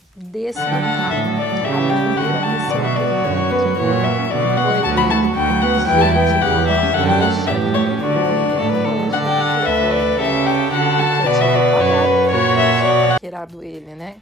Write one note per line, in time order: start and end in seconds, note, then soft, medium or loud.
0.56 1.02 D3 soft
0.56 0.73 D3 soft
0.56 1.66 A4 soft
0.56 0.73 F#5 medium
0.71 0.87 F#3 soft
0.71 0.83 G5 soft
0.84 1.00 A3 soft
0.84 1.10 F#5 soft
0.98 1.14 F#3 soft
1.11 1.56 A2 soft
1.11 1.27 D3 soft
1.11 1.19 E5 soft
1.25 1.40 F#3 soft
1.38 1.53 A3 soft
1.38 1.66 D5 medium
1.52 1.64 F#3 soft
1.64 2.09 C#3 soft
1.64 1.79 C#3 soft
1.64 2.20 G4 soft
1.64 1.91 E5 medium
1.78 1.93 E3 soft
1.90 2.07 G3 soft
1.90 2.18 G5 medium
2.06 2.19 A3 soft
2.17 2.63 D3 soft
2.17 2.34 D3 soft
2.17 4.30 F#4 soft
2.17 2.45 F#5 medium
2.33 2.47 F#3 soft
2.43 2.60 A3 soft
2.43 2.70 A5 medium
2.58 2.72 F#3 soft
2.70 3.16 B2 soft
2.70 2.88 D3 soft
2.70 2.76 D5 medium
2.85 3.00 F#3 soft
2.85 2.97 E5 medium
2.96 3.13 B3 soft
2.96 3.26 D5 soft
3.11 3.26 F#3 soft
3.24 3.70 F#2 soft
3.24 3.40 D3 soft
3.24 3.53 C#5 medium
3.39 3.52 F#3 soft
3.51 3.67 B3 soft
3.51 3.77 B4 soft
3.65 3.78 F#3 soft
3.77 4.23 A#2 medium
3.77 3.93 E3 soft
3.77 4.05 C#5 medium
3.91 4.07 F#3 soft
4.04 4.20 A#3 soft
4.04 4.32 E5 medium
4.19 4.31 C#4 soft
4.30 4.76 B2 soft
4.30 4.46 D3 soft
4.30 5.86 F#4 soft
4.30 4.59 D5 medium
4.44 4.59 F#3 soft
4.57 4.72 B3 soft
4.57 4.83 F#5 medium
4.71 4.84 F#3 soft
4.84 5.28 D2 medium
4.84 4.99 D3 medium
4.84 4.89 A5 medium
4.97 5.13 F#3 soft
4.97 5.02 B5 medium
5.10 5.26 A3 soft
5.10 5.18 A5 medium
5.25 5.37 F#3 soft
5.36 5.81 D2 medium
5.36 5.52 D3 soft
5.36 5.63 G5 medium
5.50 5.65 F#3 soft
5.62 5.78 B3 soft
5.62 5.87 F#5 medium
5.77 5.90 F#3 soft
5.87 6.33 E2 medium
5.87 6.05 E3 medium
5.87 6.43 E4 soft
5.87 6.03 G5 medium
6.01 6.17 G3 soft
6.01 6.13 A5 medium
6.13 6.31 B3 soft
6.13 6.43 G5 medium
6.30 6.43 G3 soft
6.41 6.87 E2 medium
6.41 6.58 C#3 soft
6.41 6.95 G4 medium
6.41 6.67 F#5 medium
6.56 6.71 E3 soft
6.68 6.84 G3 soft
6.68 6.96 E5 medium
6.83 6.95 C#4 soft
6.94 7.40 F#2 medium
6.94 7.11 D3 medium
6.94 7.49 A4 soft
6.94 7.08 F#5 medium
7.08 7.24 F#3 soft
7.08 7.21 G5 medium
7.21 7.37 A3 soft
7.21 7.29 F#5 medium
7.36 7.49 D4 soft
7.47 7.94 A2 soft
7.47 7.65 E3 soft
7.47 8.05 G4 soft
7.47 7.55 E5 medium
7.64 7.78 G3 soft
7.74 7.92 A3 soft
7.74 7.82 C#5 medium
7.91 8.03 C#4 soft
8.02 8.49 D3 medium
8.02 8.18 D3 soft
8.02 8.52 F#4 soft
8.02 8.83 D5 medium
8.16 8.32 F#3 soft
8.30 8.47 A3 soft
8.45 8.60 D4 soft
8.58 9.04 A2 soft
8.58 8.73 A3 soft
8.58 8.71 A4 soft
8.72 8.87 F#3 soft
8.72 8.86 B4 soft
8.84 9.01 D3 soft
8.84 9.12 A4 soft
8.99 9.12 F#3 soft
9.13 9.69 D3 soft
9.13 10.22 A4 soft
9.13 9.63 D5 soft
9.13 9.18 F#5 medium
9.27 9.42 G5 medium
9.40 9.67 F#5 medium
9.65 10.19 D2 soft
9.65 10.20 B4 medium
9.65 9.94 E5 medium
9.93 10.20 D5 medium
10.19 10.72 C#3 medium
10.19 10.75 G4 soft
10.19 10.72 A4 soft
10.19 10.48 E5 medium
10.46 10.72 G5 medium
10.72 11.26 D3 soft
10.72 11.27 F#4 soft
10.72 11.25 A4 medium
10.72 11.01 F#5 medium
11.00 11.28 A5 medium
11.26 11.78 B2 medium
11.26 12.30 F#4 medium
11.26 12.30 B4 medium
11.26 11.42 D5 medium
11.41 11.56 E5 medium
11.55 11.81 D5 medium
11.80 12.35 F#2 medium
11.80 12.07 C#5 medium
12.06 12.31 B4 medium
12.31 12.87 A#2 medium
12.31 12.84 F#4 medium
12.31 13.18 C#5 medium
12.31 12.57 C#5 medium
12.58 12.83 E5 medium
12.83 13.18 B2 medium
12.83 13.18 F#4 medium
12.83 13.12 D5 medium
13.10 13.18 F#5 medium